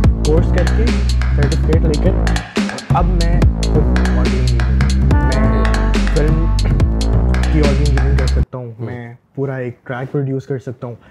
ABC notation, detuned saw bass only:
X:1
M:4/4
L:1/8
Q:"Swing 16ths" 1/4=142
K:Am
V:1 name="Detuned saw bass" clef=bass
A,,,2 B,,,4 C,,2- | C,, A,,,2 z3 G,,,2 | A,,,2 B,,,4 C,,2- | C,, A,,,2 G,,,4 G,,, |
A,,,2 B,,,4 C,,2 |]